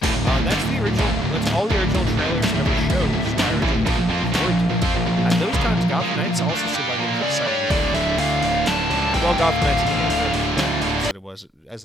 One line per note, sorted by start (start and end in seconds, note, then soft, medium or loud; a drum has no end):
0.02 0.14 D1 loud
0.02 0.14 D2 medium
0.02 0.15 A2 loud
0.02 7.66 F3 medium
0.02 3.82 D4 medium
0.02 3.82 A4 medium
0.02 1.93 F5 medium
0.02 kick loud
0.02 crash loud
0.02 crash medium
0.15 0.26 D1 medium
0.15 0.26 D2 medium
0.15 0.28 A2 medium
0.27 0.38 A#1 loud
0.27 0.38 A#2 loud
0.27 0.39 F3 loud
0.27 kick loud
0.39 0.50 D1 medium
0.39 0.50 D2 medium
0.39 0.51 A2 medium
0.51 0.62 G1 loud
0.51 0.62 G2 medium
0.51 0.62 D3 medium
0.51 snare loud
0.51 crash medium
0.62 0.85 D1 medium
0.62 0.82 D2 medium
0.62 0.82 A2 medium
0.86 0.98 D1 medium
0.86 0.99 D2 medium
0.86 0.99 A2 medium
0.98 1.09 A1 loud
0.98 1.11 A2 loud
0.98 1.11 E3 loud
0.98 kick loud
0.98 crash medium
1.10 1.21 D1 medium
1.10 1.24 D2 medium
1.10 1.24 A2 medium
1.21 1.33 D1 medium
1.21 1.35 D2 medium
1.21 1.36 A2 medium
1.33 1.56 D1 medium
1.33 1.55 D2 medium
1.37 1.55 A2 medium
1.46 snare loud
1.46 crash medium
1.70 1.81 E1 medium
1.70 1.82 E2 loud
1.70 1.82 B2 medium
1.70 kick loud
1.81 1.93 D1 medium
1.81 1.94 D2 medium
1.81 1.94 A2 medium
1.94 2.05 D1 medium
1.94 2.05 D2 medium
1.94 2.05 A2 medium
1.94 3.85 E5 medium
1.94 kick medium
1.94 crash medium
2.05 2.17 D1 medium
2.05 2.18 D2 medium
2.05 2.18 A2 medium
2.18 2.29 F1 loud
2.18 2.30 F2 loud
2.18 2.30 C3 loud
2.30 2.41 D1 medium
2.30 2.41 D2 medium
2.30 2.42 A2 medium
2.42 2.53 D1 medium
2.42 2.53 D2 medium
2.42 2.53 A2 medium
2.42 snare loud
2.42 crash medium
2.54 2.65 D1 medium
2.54 2.64 D2 medium
2.54 2.64 A2 medium
2.65 2.76 D1 loud
2.65 2.76 D2 medium
2.65 2.76 A2 loud
2.65 kick loud
2.77 2.89 D1 medium
2.77 2.88 D2 medium
2.77 2.88 A2 medium
2.89 3.00 D1 medium
2.89 2.98 D2 medium
2.89 2.99 A2 medium
2.89 kick loud
2.89 crash medium
3.00 3.12 D1 medium
3.00 3.11 D2 medium
3.00 3.12 A2 medium
3.12 3.24 D1 medium
3.12 3.24 D2 medium
3.12 3.25 A2 medium
3.25 3.36 D1 medium
3.25 3.36 D2 medium
3.25 3.37 A2 medium
3.37 3.48 G1 loud
3.37 3.49 G2 loud
3.37 3.49 D3 loud
3.37 snare loud
3.37 crash medium
3.48 3.61 D1 medium
3.48 3.63 D2 medium
3.48 3.62 A2 medium
3.62 3.72 A1 loud
3.62 3.73 A2 medium
3.62 3.74 E3 loud
3.62 kick loud
3.73 3.85 D1 medium
3.73 3.86 D2 medium
3.73 3.86 A2 medium
3.86 3.97 A#1 loud
3.86 3.96 A#2 loud
3.86 3.96 F3 loud
3.86 7.67 A#3 medium
3.86 7.67 A#4 medium
3.86 7.67 F5 medium
3.86 kick loud
3.86 crash medium
3.97 4.08 A#1 medium
3.97 4.10 A#2 medium
3.97 4.08 F3 medium
4.09 4.21 F2 loud
4.09 4.21 F3 medium
4.09 4.22 C4 loud
4.22 4.34 A#1 medium
4.22 4.34 A#2 medium
4.22 4.32 F3 medium
4.33 4.45 D2 loud
4.33 4.44 D3 medium
4.33 4.45 A3 loud
4.33 snare loud
4.33 crash medium
4.45 4.68 A#1 medium
4.45 4.65 A#2 medium
4.45 4.65 F3 medium
4.70 4.81 A#1 medium
4.70 4.82 A#2 medium
4.70 4.80 F3 medium
4.81 4.93 F2 loud
4.81 4.93 F3 medium
4.81 4.94 C4 loud
4.81 kick loud
4.81 crash medium
4.94 5.05 A#1 medium
4.94 5.05 A#2 medium
4.94 5.06 F3 medium
5.06 5.17 A#1 medium
5.06 5.16 A#2 medium
5.06 5.16 F3 medium
5.17 5.41 A#1 medium
5.17 5.37 A#2 medium
5.17 5.37 F3 medium
5.30 snare loud
5.30 crash medium
5.53 5.65 C#2 loud
5.53 5.65 C#3 loud
5.53 5.65 G#3 loud
5.53 kick loud
5.65 5.78 A#1 medium
5.65 5.76 A#2 medium
5.65 5.77 F3 medium
5.77 5.87 A#2 medium
5.77 5.88 F3 medium
5.88 6.01 A#2 medium
5.88 5.99 F3 medium
6.00 6.12 C#3 medium
6.00 6.13 G#3 loud
6.12 6.23 A#2 medium
6.12 6.23 F3 medium
6.24 6.35 A#2 medium
6.24 6.36 F3 medium
6.36 6.49 A#2 medium
6.36 6.48 F3 medium
6.48 6.72 D3 medium
6.48 6.71 A3 loud
6.48 6.71 D4 loud
6.72 6.96 G3 loud
6.72 6.97 D4 loud
6.72 6.97 G4 medium
6.97 7.21 A#2 medium
6.97 7.21 F3 medium
6.97 7.21 A#3 loud
7.22 7.45 C#3 loud
7.22 7.46 G#3 loud
7.22 7.46 C#4 loud
7.22 7.47 D5 medium
7.46 7.69 G3 medium
7.46 7.70 D4 loud
7.46 7.70 G4 loud
7.46 7.70 C#5 medium
7.70 7.93 D1 loud
7.70 7.95 D2 loud
7.70 7.94 A2 medium
7.70 7.96 D3 loud
7.70 11.11 F3 medium
7.70 11.11 D4 medium
7.70 11.11 A4 medium
7.70 7.93 D5 medium
7.70 9.61 D5 medium
7.70 kick loud
7.70 open hi-hat medium
7.94 8.17 D1 medium
7.94 8.19 D2 medium
7.94 8.19 A2 medium
7.94 8.20 D3 medium
7.94 8.17 E5 loud
7.94 open hi-hat medium
8.17 8.41 D2 loud
8.17 8.41 D2 medium
8.17 8.41 A2 medium
8.17 8.43 D3 medium
8.17 8.68 F5 medium
8.17 open hi-hat medium
8.42 8.65 D1 medium
8.42 8.65 D2 medium
8.42 8.66 A2 loud
8.42 8.66 D3 loud
8.42 open hi-hat medium
8.66 8.89 D1 loud
8.66 8.89 D2 medium
8.66 8.89 A2 medium
8.66 8.90 D3 medium
8.66 9.16 A5 loud
8.66 snare loud
8.66 open hi-hat medium
8.90 9.13 C#2 medium
8.90 9.12 D2 medium
8.90 9.12 A2 medium
8.90 9.13 D3 medium
8.90 snare soft
8.90 open hi-hat medium
9.13 9.37 G1 medium
9.13 9.36 D2 medium
9.13 9.37 A2 loud
9.13 9.37 D3 loud
9.13 9.39 G5 medium
9.13 kick medium
9.13 open hi-hat medium
9.38 9.61 D1 medium
9.38 9.59 D2 medium
9.38 9.60 A2 medium
9.38 9.61 D3 loud
9.38 10.31 F5 medium
9.38 open hi-hat medium
9.61 9.85 D1 loud
9.61 9.85 D2 medium
9.61 9.85 A2 medium
9.61 9.86 D3 loud
9.61 11.11 F5 medium
9.61 kick loud
9.61 open hi-hat medium
9.85 10.08 A1 medium
9.85 10.09 D2 medium
9.85 10.10 A2 medium
9.85 10.10 D3 medium
9.85 open hi-hat medium
10.09 10.32 D1 loud
10.09 10.33 D2 medium
10.09 10.33 A2 medium
10.09 10.34 D3 medium
10.09 open hi-hat medium
10.33 10.56 D1 medium
10.33 10.57 D2 medium
10.33 10.58 A2 medium
10.33 10.58 D3 loud
10.33 open hi-hat medium
10.57 10.80 D2 medium
10.57 10.81 A2 medium
10.57 10.81 D3 medium
10.57 snare loud
10.57 open hi-hat medium
10.80 11.04 D1 medium
10.80 11.06 D2 medium
10.80 11.06 A2 medium
10.80 11.07 D3 loud
10.80 open hi-hat medium
11.05 11.11 G1 medium
11.05 11.11 D2 loud
11.05 11.11 A2 loud
11.05 11.11 D5 medium
11.05 open hi-hat medium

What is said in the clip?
Uh, that's the original, that's all the original trailers ever showed, which is why I originally was looking forward to it. At those times, Gotham Knights also seemed like it was an exciting one to me. Well, Gotham Knights, I think, ended up being better than people said it was, as